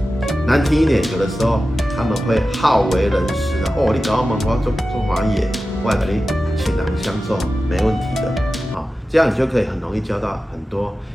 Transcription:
0.00 0.25 B1 medium
0.00 0.27 G3 medium
0.00 0.31 G3 medium
0.00 0.27 A3 medium
0.00 0.27 B3 medium
0.00 0.26 F#4 medium
0.00 0.31 F#4 medium
0.00 0.31 A4 medium
0.00 0.31 B4 medium
0.00 0.30 D5 medium
0.00 0.19 E5 medium
0.22 0.29 C#5 medium
0.28 0.63 D#2 loud
0.28 1.40 F3 medium
0.28 1.40 G3 medium
0.28 1.36 D4 medium
0.28 1.35 D#4 medium
0.28 1.40 F4 medium
0.28 1.36 F4 medium
0.28 1.37 G4 medium
0.28 0.68 D5 medium
0.28 1.40 D5 medium
0.28 closed hi-hat medium
0.66 0.99 D2 medium
0.66 1.37 A#4 medium
0.66 kick medium
0.66 closed hi-hat medium
0.87 cross-stick medium
1.03 snare loud
1.03 closed hi-hat medium
1.40 2.08 C2 medium
1.40 2.48 C3 medium
1.40 3.27 C3 medium
1.40 2.48 B3 medium
1.40 3.27 B3 medium
1.40 3.27 D4 medium
1.40 2.49 D4 medium
1.40 4.76 E4 medium
1.40 2.49 E4 medium
1.40 closed hi-hat medium
1.79 2.33 D5 medium
1.79 kick loud
1.79 closed hi-hat medium
2.16 closed hi-hat medium
2.37 3.14 B4 medium
2.37 kick medium
2.53 3.28 C3 medium
2.53 3.29 B3 medium
2.53 3.29 D4 medium
2.53 3.29 E4 medium
2.53 snare loud
2.53 closed hi-hat medium
2.75 2.82 C2 soft
2.91 3.25 C2 medium
2.91 closed hi-hat medium
3.11 3.28 C5 medium
3.28 3.63 D2 loud
3.28 4.71 D3 medium
3.28 4.78 D3 medium
3.28 4.71 C#4 medium
3.28 4.78 C#4 medium
3.28 4.72 E4 medium
3.28 6.26 F#4 medium
3.28 4.72 F#4 medium
3.28 3.64 C#5 medium
3.28 closed hi-hat medium
3.66 3.99 E2 medium
3.66 4.37 E5 loud
3.66 kick medium
3.66 closed hi-hat medium
3.87 cross-stick medium
4.04 snare loud
4.04 closed hi-hat medium
4.40 4.75 F#1 medium
4.40 closed hi-hat medium
4.78 5.30 G1 loud
4.78 5.50 G3 medium
4.78 6.27 G3 medium
4.78 6.28 A3 medium
4.78 6.28 B3 medium
4.78 5.50 F#4 medium
4.78 5.50 A4 medium
4.78 5.51 B4 medium
4.78 5.17 F#5 loud
4.78 kick loud
4.78 closed hi-hat medium
5.16 6.25 E5 loud
5.16 closed hi-hat medium
5.37 kick medium
5.53 6.28 G3 medium
5.53 6.29 F#4 medium
5.53 6.29 A4 medium
5.53 6.30 B4 medium
5.53 snare loud
5.53 closed hi-hat medium
5.75 5.81 B1 soft
5.91 6.25 B1 medium
5.91 kick loud
5.91 closed hi-hat medium
6.28 6.63 D#2 loud
6.28 7.40 F3 medium
6.28 7.40 G3 medium
6.28 7.36 D4 medium
6.28 7.35 D#4 medium
6.28 7.40 F4 medium
6.28 7.36 F4 medium
6.28 7.37 G4 medium
6.28 6.61 D5 medium
6.28 8.74 D5 medium
6.28 closed hi-hat medium
6.60 6.66 C5 medium
6.65 6.99 D2 medium
6.65 7.37 A#4 medium
6.65 kick medium
6.65 closed hi-hat medium
6.87 cross-stick loud
7.03 snare loud
7.03 closed hi-hat medium
7.40 8.08 C2 medium
7.40 8.48 C3 medium
7.40 8.74 C3 medium
7.40 8.48 B3 medium
7.40 8.74 B3 medium
7.40 8.49 D4 medium
7.40 8.74 E4 medium
7.40 8.49 E4 medium
7.40 closed hi-hat medium
7.79 8.17 F#5 loud
7.79 kick loud
7.79 closed hi-hat medium
8.16 8.37 E5 medium
8.16 closed hi-hat medium
8.36 8.74 D5 medium
8.36 kick medium
8.53 8.74 C3 medium
8.53 8.74 B3 medium
8.53 8.74 D4 medium
8.53 8.74 F#4 medium
8.53 snare loud
8.53 closed hi-hat medium

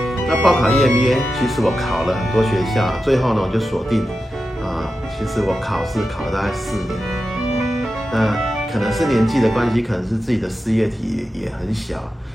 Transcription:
0.00 0.19 B2 medium
0.00 0.18 F#4 medium
0.00 0.15 B4 medium
0.16 0.66 E2 medium
0.16 0.63 G4 medium
0.16 0.63 B4 medium
0.16 0.22 B5 medium
0.28 0.54 C#6 loud
0.53 0.64 D6 medium
0.64 1.12 A2 medium
0.64 1.11 E4 medium
0.64 1.11 C#5 medium
0.64 0.88 E6 loud
0.88 1.12 C#6 loud
1.11 1.63 D3 medium
1.11 1.57 F#4 medium
1.11 1.57 D5 medium
1.11 1.38 B5 loud
1.37 1.63 A5 medium
1.61 2.11 B2 medium
1.61 2.10 F#4 medium
1.61 2.10 D5 medium
1.61 1.88 G5 medium
1.87 2.14 F#5 medium
2.11 2.61 A2 medium
2.11 2.63 F#4 medium
2.11 2.61 D5 medium
2.11 2.88 A5 medium
2.62 2.87 A2 medium
2.62 2.91 E4 medium
2.62 2.89 F#5 medium
2.87 2.95 G4 medium
2.87 3.12 E5 medium
3.12 3.21 D3 soft
3.12 3.24 F#4 soft
3.12 3.35 D5 soft
3.24 3.50 G4 medium
3.36 3.44 D3 soft
3.36 3.59 D5 soft
3.36 3.60 D5 soft
3.49 3.60 A4 soft
3.60 3.68 D3 soft
3.60 3.68 B4 soft
3.60 3.83 D5 soft
3.60 3.84 D5 soft
3.84 3.92 D3 soft
3.84 4.07 A4 soft
3.84 4.07 D5 soft
4.08 4.16 D3 soft
4.08 4.16 G4 medium
4.08 4.31 E5 soft
4.08 4.32 G5 soft
4.32 4.40 D3 soft
4.32 4.57 F#4 medium
4.32 4.54 E5 soft
4.32 4.55 G5 soft
4.55 4.64 D3 soft
4.55 4.81 E4 soft
4.55 4.78 E5 soft
4.55 4.78 G5 soft
4.79 4.87 D3 soft
4.79 5.05 A4 medium
4.79 5.02 E5 soft
4.79 5.02 G5 soft
5.02 5.11 C#4 soft
5.02 5.15 G4 medium
5.02 5.25 E5 soft
5.02 5.24 G5 soft
5.15 5.40 A4 medium
5.25 5.34 C#4 soft
5.25 5.49 E5 soft
5.25 5.47 G5 soft
5.39 5.49 B4 medium
5.48 5.57 C#4 soft
5.48 5.57 C#5 medium
5.48 5.72 E5 soft
5.48 5.71 G5 soft
5.72 5.80 C#4 soft
5.72 5.95 B4 medium
5.72 5.95 E5 soft
5.72 5.95 G5 soft
5.95 6.04 D4 medium
5.95 6.04 A4 medium
5.95 6.18 D5 soft
5.95 6.19 F#5 soft
6.19 6.27 D4 medium
6.19 6.27 G4 medium
6.19 6.41 D5 soft
6.19 6.41 F#5 soft
6.42 6.50 D4 soft
6.42 6.66 F#4 medium
6.42 6.65 D5 soft
6.42 6.65 F#5 soft
6.66 6.74 D4 medium
6.66 6.88 D5 soft
6.66 6.89 F#5 soft
6.89 7.38 F#3 medium
6.89 6.94 A4 medium
6.89 7.33 D5 medium
6.89 7.38 F#5 soft
7.01 7.24 B4 medium
7.25 7.38 C#5 medium
7.36 7.85 B3 medium
7.36 7.61 D5 medium
7.36 7.86 D5 medium
7.36 7.86 G5 medium
7.60 7.85 B4 medium
7.83 8.33 C#4 medium
7.83 7.94 A4 medium
7.83 8.34 E5 medium
7.83 8.32 A5 soft
7.95 8.03 C#5 medium
8.20 8.31 D5 medium
8.31 8.79 D4 medium
8.31 8.54 E5 medium
8.31 8.79 F#5 soft
8.31 8.79 A5 medium
8.55 8.63 D5 medium
8.79 9.26 G3 medium
8.79 9.06 B4 medium
8.79 9.25 G5 medium
8.79 9.31 B5 medium
9.04 9.30 A4 medium
9.28 9.75 G3 soft
9.28 9.55 G4 medium
9.28 9.75 A5 soft
9.28 9.75 C#6 soft
9.54 9.75 E4 medium

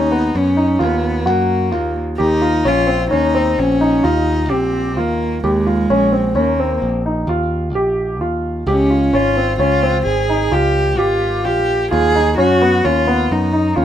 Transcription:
0.00 0.30 D#2 medium
0.00 0.38 D#4 medium
0.11 0.52 B3 medium
0.35 0.77 F#2 medium
0.35 0.84 C#4 medium
0.57 0.77 D#4 medium
0.79 1.27 D#2 medium
0.79 1.31 B3 medium
0.79 1.21 F4 medium
1.26 1.74 F#2 medium
1.26 1.97 A#3 medium
1.26 1.67 F#4 medium
1.72 2.16 D#2 medium
1.72 2.13 F4 medium
2.18 2.62 D#2 medium
2.18 2.68 D#4 medium
2.18 2.39 G4 medium
2.41 2.62 F4 medium
2.65 3.08 A#1 medium
2.65 2.86 C#4 medium
2.65 3.11 F4 medium
2.87 3.08 C4 medium
3.11 3.55 D#2 medium
3.11 3.32 C#4 medium
3.11 3.60 D#4 medium
3.35 3.76 C4 medium
3.58 4.01 A#1 medium
3.58 4.05 C#4 medium
3.81 4.01 D#4 medium
4.03 4.51 D#2 medium
4.03 4.52 D#4 medium
4.03 4.45 F4 medium
4.50 4.98 A#1 medium
4.50 5.00 C4 medium
4.50 4.91 G4 medium
4.97 5.40 D#2 medium
4.97 5.44 A#3 medium
4.97 5.38 F4 medium
5.44 5.86 D#2 medium
5.44 6.40 G#3 medium
5.44 5.64 G4 medium
5.66 5.87 F4 medium
5.90 6.32 A#1 medium
5.90 6.10 C#4 medium
6.12 6.33 C4 medium
6.35 6.78 D#2 medium
6.35 6.83 A#3 medium
6.35 6.56 C#4 medium
6.60 7.00 C4 medium
6.82 7.25 A#1 medium
7.06 7.26 D#4 medium
7.27 7.75 D#2 medium
7.27 7.70 F4 medium
7.75 8.20 A#1 medium
7.75 8.16 G4 medium
8.20 8.63 D#2 medium
8.20 8.62 F4 medium
8.67 9.09 C#2 medium
8.67 9.16 C#4 medium
8.67 8.88 G4 medium
8.91 9.11 F4 medium
9.13 9.56 G#1 medium
9.13 9.34 C#4 medium
9.13 9.60 F4 medium
9.37 9.57 C4 medium
9.58 10.02 C#2 medium
9.58 9.80 C#4 medium
9.58 10.03 F4 medium
9.83 10.24 C4 medium
10.05 10.48 G#1 medium
10.05 10.54 G#4 medium
10.29 10.50 D#4 medium
10.52 10.99 C#2 medium
10.52 10.93 F4 medium
10.52 11.00 G4 medium
10.98 11.46 G#1 medium
10.98 11.46 F4 medium
10.98 11.40 G4 medium
11.45 11.88 A#1 medium
11.45 11.86 F4 medium
11.45 11.91 G4 medium
11.91 12.35 D#2 medium
11.91 12.12 F4 medium
11.91 12.35 G#4 medium
12.15 12.36 D#4 medium
12.38 12.81 F#2 medium
12.38 12.58 C#4 medium
12.38 12.86 F#4 medium
12.62 12.82 B3 medium
12.84 13.27 D#2 medium
12.84 13.05 C#4 medium
12.84 13.33 F4 medium
13.07 13.48 B3 medium
13.31 13.73 F#2 medium
13.31 13.78 D#4 medium
13.53 13.74 D#4 medium
13.76 13.84 D#2 medium
13.76 13.84 C#4 medium
13.76 13.84 F4 medium

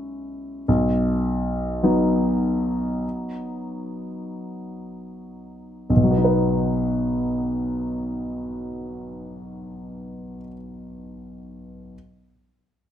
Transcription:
0.00 0.63 G#3 soft
0.00 0.64 C#4 soft
0.00 0.64 E4 soft
0.68 1.80 B1 soft
1.83 5.86 F#3 soft
1.83 5.86 B3 soft
1.83 5.86 D#4 soft
5.90 10.37 B1 soft
5.96 10.41 B2 soft
6.03 10.44 F#3 soft
6.11 10.48 B3 soft
6.18 10.51 D#4 soft
6.24 10.55 B4 soft

